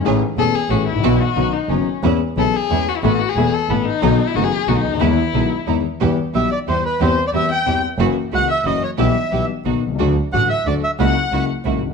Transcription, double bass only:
X:1
M:3/4
L:1/8
Q:1/4=181
K:E
V:1 name="Double bass" clef=bass
A,,, z E,,, z A,,, A,,, | B,,, z B,,, z F,,, z | E,, z B,,, z E,, z | A,,, z E,,, z A,,, z |
B,,, z F,,, z B,,, =D,, | E,, z B,,, z E,, z | [K:Em] E,, z B,,, z E,, z | E,, z E,, z E,, z |
F,,, z ^C,, z F,,, z | B,,, z B,,, z B,,, C,, | D,, z A,,, z D,, z | ^C,, z C,, z C,, A,,, |]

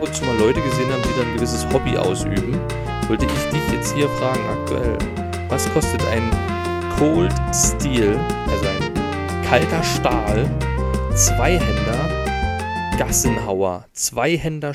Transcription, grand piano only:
X:1
M:4/4
L:1/8
Q:1/4=182
K:Fdor
V:1 name="Grand piano"
[E,Ee] [G,GB]2 [E,Ee]2 [G,GB] [E,Ee]2 | [E,Ee]2 [_G,_GB] [E,Ee]2 [E,Ee] [G,GB] [D,Dd]- | [D,Dd] [F,FA]2 [D,Dd]2 [F,FA] [D,Dd]2 | [D,Dd]2 [F,FA] [D,Dd]2 [D,Dd] [F,FA] [F,Ff]- |
[F,Ff] [=A,=Ac]2 [F,Ff]2 [A,Ac] [F,Ff]2 | [F,Ff]2 [=A,=Ac] [F,Ff]2 [F,Ff] [A,Ac] [D,Dd]- | [D,Dd] [F,FA]2 [D,Dd]2 [F,FA] [D,Dd]2 | [F,Ff]2 [=A,=Ac] [F,Ff]2 [F,Ff] [A,Ac] [E,Ee] |
z [G,GB]2 [_C_cd] [F,Ff] [=B,=Bd]2 [E,Ee] | [E,Ee] [G,GB]2 [=A,=Ac]2 [F,Ff] [A,Ac] [F,Ff] | [B,FGABc] z6 z |]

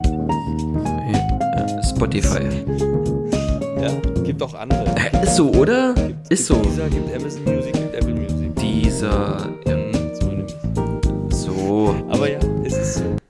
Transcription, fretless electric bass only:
X:1
M:4/4
L:1/16
Q:"Swing 16ths" 1/4=109
K:Ebdor
V:1 name="Fretless electric bass" clef=bass
E,,3 E,,3 E,, z A,,,2 z A,,2 z C,, z | D,,3 D,,3 D,, z D,,2 z D,2 z F,, z | z2 B,,, B,,, z B,,, B,,, z E,, z2 E,, z3 E,, | [K:Eb] E,, D,,2 z3 E,, z E, z E,,2 E,,2 C, E,, |
C, G,,2 z3 E,, z E,, z G,,2 z =A,,,3 | A,,, G,,,2 z3 A,,, z A,, z A,,,2 A,,,2 F,, A,,, |]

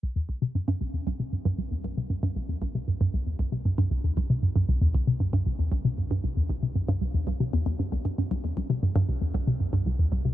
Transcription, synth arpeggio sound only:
X:1
M:4/4
L:1/16
Q:1/4=116
K:C
V:1 name="Synth arpeggio sound" clef=bass
C,, E,, C,, C, G,, G,, C,, E,, C,, C, G,, G,, C,, E,, C,, C, | G,, G,, C,, E,, C,, C, G,, G,, C,, E,, C,, C, G,, G,, C,, E,, | C,, C, G,, G,, C,, E,, C,, C, G,, G,, C,, E,, C,, C, G,, G,, | C,, E,, C,, C, G,, G,, C,, E,, C,, C, E,, E,, G,, C,, G,, G,, |
C,, E,, C,, C, G,, G,, C,, E,, C,, C, G,, G,, C,, E,, C,, C, |]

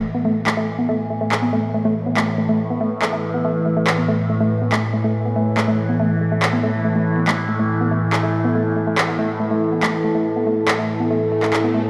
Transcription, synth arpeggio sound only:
X:1
M:4/4
L:1/16
Q:1/4=141
K:C
V:1 name="Synth arpeggio sound"
z B, A, z A, A, z B, A, z A, A, z B, A, z | A, A, z B, A, z A, A, z B, A, z A, A, z B, | A, z A, A, z B, A, z A, A, z B, A, z A, A, | z B, A, z A, A, z B, A, z A, A, z B, A, z |
A, A, z B, A, z A, A, z B, A, z A, A, z B, | A, z A, A, z B, A, z A, A, z B, A, z A, A, | z B, A, z A, A, z B, A, z A, A, z B, A, z |]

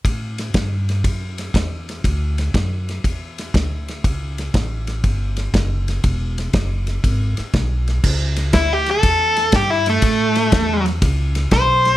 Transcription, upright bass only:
X:1
M:4/4
L:1/8
Q:"Swing" 1/4=120
K:Amix
V:1 name="Upright bass" clef=bass
A,,2 G,,2 F,,2 E,,2 | D,,2 F,,2 E,,2 D,,2 | C,,2 A,,,2 G,,,2 F,,,2 | E,,,2 F,,,2 ^G,,, z B,,,2 |
C,,2 D,,2 E,,2 G,,2 | A,,2 E,,2 C,,2 B,,,2 |]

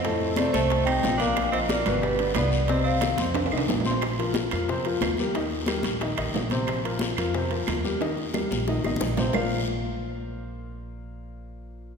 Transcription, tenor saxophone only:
X:1
M:4/4
L:1/16
Q:1/4=180
K:Bb
V:1 name="Tenor saxophone"
C4 A,2 A,4 E4 D2- | D2 C2 B,4 G,4 =B,3- B,/2 B,/2 | C2 C4 z8 z2 | z16 |
z16 | z16 | z16 | z16 |
z16 |]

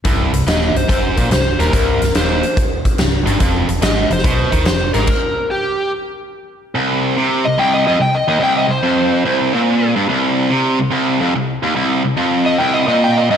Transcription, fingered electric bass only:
X:1
M:4/4
L:1/8
Q:"Swing" 1/4=144
K:F
V:1 name="Fingered electric bass" clef=bass
C,,, C,,, _E,,, C,,, ^F,,, B,,, C,,, E,,, | C,,, C,,, _E,,, z3 C,,, G,,, | F,,, F,,, _A,,, F,,, =B,,, _E,, F,,, A,,, | z8 |
z8 | z8 | z8 | z8 |]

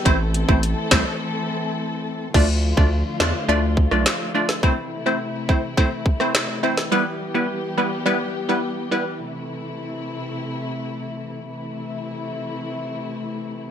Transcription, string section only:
X:1
M:4/4
L:1/8
Q:1/4=105
K:Am
V:1 name="String section"
[E,A,CA]8 | [D,F,A,F]8 | [C,E,A,E]8 | [G,B,G]8 |
[C,A,E]8 | [C,E,A,E]8 |]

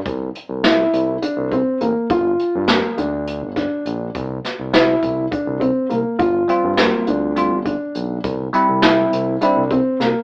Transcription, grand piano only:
X:1
M:7/8
L:1/8
Q:1/4=102
K:Cmix
V:1 name="Grand piano"
z2 E2 D C B, | F2 B, D2 D2 | z2 E2 D C B, | F2 B, D2 D2 |
z2 E2 D C B, |]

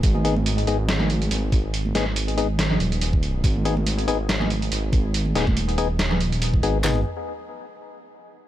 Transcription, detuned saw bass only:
X:1
M:4/4
L:1/8
Q:"Swing 16ths" 1/4=141
K:G#m
V:1 name="Detuned saw bass" clef=bass
G,,,3 G,,,3 G,,,2- | G,,, G,,,4 D,,,3 | G,,,3 G,,,3 G,,,2- | G,,, D,,,6 G,,, |
G,,, z6 z |]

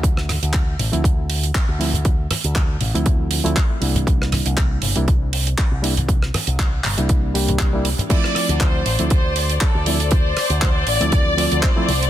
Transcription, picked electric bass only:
X:1
M:4/4
L:1/16
Q:"Swing 16ths" 1/4=119
K:Dm
V:1 name="Picked electric bass" clef=bass
D,,3 D,,3 A,,, D,,4- D,, z D,,3- | D,,2 z D,,3 A,,, D,,4 D,, z2 C,,2- | C,,3 C,,3 G,,, C,,4- C,, z C,,3- | C,,2 z C,,3 G,,, C,,3 C,,4- C,, z |
z3 D,,3 A,,, D,,4- D,, z D,,3- | D,,2 z D,,3 A,,, D,,4 D,, z2 C,,2 |]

